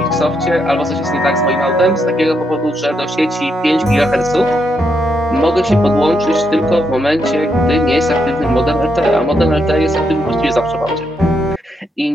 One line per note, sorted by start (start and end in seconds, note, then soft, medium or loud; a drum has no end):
0.00 0.97 E2 medium
0.00 0.99 G#3 soft
0.00 0.10 D#4 medium
0.00 0.94 E4 soft
0.00 0.11 B4 soft
0.06 1.05 E3 medium
0.06 0.98 C#5 soft
0.06 0.17 G#5 medium
0.12 1.05 C#4 medium
0.41 0.48 F#5 medium
0.70 0.78 E5 medium
0.86 1.91 F#2 soft
0.91 1.93 A#3 soft
0.95 1.95 E4 soft
1.00 1.98 E4 medium
1.00 1.97 C#5 soft
1.00 1.64 D#5 medium
1.04 1.97 F#3 medium
1.64 1.95 C#5 medium
1.78 3.79 B2 soft
1.83 5.39 B3 soft
1.87 4.47 D#4 soft
1.92 4.77 B4 soft
1.92 2.87 B4 soft
1.97 2.75 B2 soft
1.97 3.54 D#4 soft
2.92 3.82 F#3 medium
3.85 4.60 G#1 medium
3.85 4.60 G#2 medium
3.85 5.69 G#2 medium
3.85 4.77 B3 medium
3.85 triangle soft
4.16 5.72 D#3 soft
4.47 4.71 D#4 soft
4.47 5.08 D#4 soft
4.47 4.71 B4 medium
4.47 4.70 D#5 soft
4.78 5.52 D#2 medium
4.78 5.68 A#3 medium
4.78 6.31 B4 soft
5.10 6.31 D#4 soft
5.39 6.00 B3 soft
5.39 5.62 D#4 soft
5.39 5.63 B4 soft
5.39 5.62 D#5 soft
5.70 6.44 G#1 medium
5.70 6.61 G#2 soft
5.70 6.44 G#2 medium
5.70 6.60 G#3 medium
6.01 6.92 B3 soft
6.31 6.54 D#4 soft
6.31 6.64 D#4 soft
6.31 6.54 B4 soft
6.31 7.22 B4 soft
6.31 6.55 D#5 soft
6.61 7.35 G#1 medium
6.61 7.56 G#2 medium
6.61 7.36 G#2 medium
6.61 6.92 E3 medium
6.93 9.39 B3 soft
7.22 7.54 G#3 medium
7.22 7.56 C#4 soft
7.22 7.46 C#4 medium
7.22 7.45 B4 soft
7.22 8.13 B4 soft
7.22 7.46 E5 soft
7.52 8.26 E1 medium
7.52 8.27 E2 medium
7.52 9.39 E3 medium
7.52 8.43 B3 medium
7.84 9.38 G#3 soft
8.14 8.37 D4 medium
8.14 8.37 G#4 medium
8.14 8.37 E5 medium
8.44 9.18 B1 medium
8.44 9.18 B2 medium
8.44 9.04 A#3 medium
8.44 9.38 G#4 soft
8.75 9.38 D5 soft
9.05 9.19 G#3 medium
9.05 9.28 D4 medium
9.05 9.28 G#4 medium
9.05 9.38 B4 soft
9.05 9.28 E5 soft
9.35 10.09 D#2 medium
9.35 10.10 D#2 medium
9.35 11.21 D#3 medium
9.35 10.28 G3 medium
9.66 11.21 A#3 soft
9.96 10.19 D#4 medium
9.96 10.19 A#4 medium
9.96 10.57 D#5 soft
10.27 11.02 A#1 medium
10.27 11.01 A#2 medium
10.27 10.88 A#3 medium
10.27 11.22 A#4 medium
10.58 11.22 D#5 soft
10.87 11.11 D#4 medium
10.87 11.22 D#4 soft
10.87 11.11 A#4 medium
11.19 11.56 E1 medium
11.19 11.56 E2 medium
11.19 11.56 E3 medium
11.19 11.56 G3 medium
11.50 11.56 E4 soft